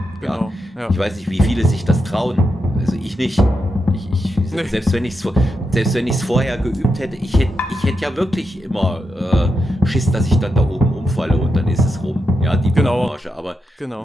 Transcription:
0.29 taiko high soft
0.41 taiko high medium
0.89 taiko low-mid medium
0.89 taiko high medium
1.27 taiko high soft
1.39 taiko medium
1.39 taiko low-mid medium
1.39 taiko mid medium
1.39 taiko high medium
1.63 taiko low-mid medium
1.63 taiko mid medium
1.88 taiko low-mid medium
1.88 taiko mid medium
1.88 taiko high medium
2.14 taiko high soft
2.26 taiko high soft
2.38 taiko medium
2.38 taiko low-mid medium
2.38 taiko mid medium
2.38 taiko high medium
2.64 taiko medium
2.64 taiko low-mid medium
2.64 taiko mid medium
2.75 taiko low-mid medium
2.75 taiko mid soft
2.75 taiko high soft
2.88 taiko high medium
3.25 taiko high soft
3.38 taiko loud
3.38 taiko low-mid medium
3.38 taiko high medium
3.63 taiko low-mid medium
3.75 taiko low-mid medium
3.75 taiko high soft
3.88 taiko low-mid medium
3.88 taiko high medium
4.13 taiko low-mid medium
4.25 taiko high soft
4.37 taiko low-mid medium
4.37 taiko high medium
4.74 taiko high soft
4.87 taiko low-mid medium
4.87 taiko high medium
5.24 taiko high soft
5.36 taiko medium
5.36 taiko mid medium
5.36 taiko high medium
5.61 taiko mid medium
5.73 taiko mid medium
5.73 taiko high soft
5.85 taiko mid medium
5.85 taiko high medium
6.10 taiko mid medium
6.23 taiko high soft
6.35 taiko medium
6.35 taiko mid medium
6.35 taiko high medium
6.60 taiko medium
6.73 taiko high soft
6.84 taiko mid medium
6.84 taiko high medium
7.22 taiko high soft
7.34 taiko medium
7.34 taiko low-mid medium
7.34 taiko high medium
7.59 taiko rim medium
7.72 taiko high soft
7.84 taiko low-mid medium
7.84 taiko high medium
8.21 taiko high soft
8.33 taiko high medium
8.71 taiko high soft
8.83 taiko low-mid medium
8.83 taiko high medium
9.21 taiko high soft
9.32 taiko medium
9.32 taiko low-mid medium
9.32 taiko mid medium
9.32 taiko high medium
9.44 taiko low-mid medium
9.44 taiko mid medium
9.57 taiko low-mid medium
9.57 taiko mid medium
9.70 taiko high soft
9.82 taiko low-mid medium
9.82 taiko mid medium
9.82 taiko high medium
9.94 taiko low-mid medium
9.94 taiko mid medium
10.06 taiko low-mid medium
10.06 taiko mid medium
10.06 taiko high soft
10.19 taiko low-mid medium
10.19 taiko mid medium
10.19 taiko high medium
10.31 taiko medium
10.31 taiko low-mid medium
10.31 taiko mid medium
10.31 taiko high medium
10.56 taiko medium
10.56 taiko low-mid medium
10.56 taiko mid medium
10.81 taiko low-mid medium
10.81 taiko mid medium
10.81 taiko high medium
11.05 taiko low-mid medium
11.05 taiko mid medium
11.18 taiko high soft
11.30 taiko medium
11.30 taiko low-mid medium
11.30 taiko mid medium
11.30 taiko high medium
11.41 taiko low-mid medium
11.41 taiko mid medium
11.54 taiko low-mid medium
11.54 taiko mid medium
11.54 taiko high medium
11.66 taiko low-mid medium
11.66 taiko mid medium
11.66 taiko high medium
11.79 taiko low-mid medium
11.79 taiko mid medium
11.79 taiko high medium
12.04 taiko high soft
12.16 taiko high medium
12.28 taiko low-mid medium
12.28 taiko mid medium
12.28 taiko high medium
12.41 taiko low-mid medium
12.41 taiko mid medium
12.53 taiko low-mid medium
12.53 taiko mid medium
12.53 taiko high medium
12.65 taiko low-mid medium
12.65 taiko mid medium
12.65 taiko high medium
12.77 taiko low-mid medium
12.77 taiko mid medium
12.77 taiko high medium
13.03 taiko high medium

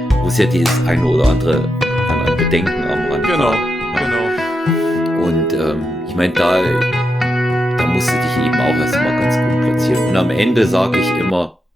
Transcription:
0.00 0.40 B3 medium
0.00 0.66 D#4 medium
0.00 0.96 B4 medium
0.10 2.38 B2 medium
0.10 kick medium
0.40 1.52 B3 medium
0.67 1.23 D#4 medium
0.67 clap loud
0.96 1.81 B4 medium
1.24 2.08 D#4 medium
1.24 kick medium
1.24 snare soft
1.53 2.67 B3 medium
1.53 high tom medium
1.81 2.38 B4 medium
1.81 2.26 B4 medium
1.81 mid tom medium
1.98 mid tom medium
2.09 2.45 D#4 soft
2.09 floor tom medium
2.26 2.32 B4 medium
2.26 floor tom medium
2.38 4.65 E3 medium
2.38 2.94 G#4 medium
2.38 2.46 G#4 medium
2.67 3.23 B3 soft
2.67 3.25 F#4 medium
2.95 4.65 G#4 medium
3.23 3.80 B3 soft
3.23 3.50 G#4 medium
3.51 4.08 F#4 soft
3.51 3.94 G#4 medium
3.81 4.37 B3 soft
3.97 4.38 F#4 medium
4.09 5.80 F#4 soft
4.37 4.95 B3 soft
4.37 6.04 E4 medium
4.66 6.72 E3 medium
4.66 5.22 G#4 medium
4.95 5.52 B3 soft
5.23 6.72 G#4 medium
5.52 6.08 B3 soft
5.81 6.36 F#4 soft
6.09 7.21 B3 soft
6.37 8.07 F#4 soft
6.37 6.80 B4 medium
6.65 6.92 B2 medium
6.82 6.92 B4 medium
6.93 9.20 B2 medium
6.93 7.00 G#4 medium
6.93 7.50 B4 medium
7.22 7.79 B3 soft
7.22 7.80 F#4 medium
7.50 9.22 B4 medium
7.79 8.35 B3 soft
7.79 8.08 G#4 medium
8.08 8.63 D#4 soft
8.08 8.52 F#4 medium
8.36 8.92 B3 soft
8.53 8.92 F#4 medium
8.64 10.34 D#4 soft
8.93 9.49 B3 soft
8.93 10.59 D#4 medium
9.21 11.30 B2 medium
9.21 9.77 B4 medium
9.50 10.06 B3 soft
9.77 9.94 A4 medium
9.94 11.30 B4 soft
10.06 10.63 B3 soft
10.35 10.91 D#4 soft
10.64 11.20 B3 soft
10.92 11.30 D#4 soft
10.92 11.30 G#4 medium
11.20 11.30 B3 soft

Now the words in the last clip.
Wo es ja das eine oder andere dann an Bedenken am Rand genau, gab. Ja. Genau. Und ähm, ich meine, da da musste dich eben auch erstmal ganz gut platzieren. Und am Ende sage ich immer,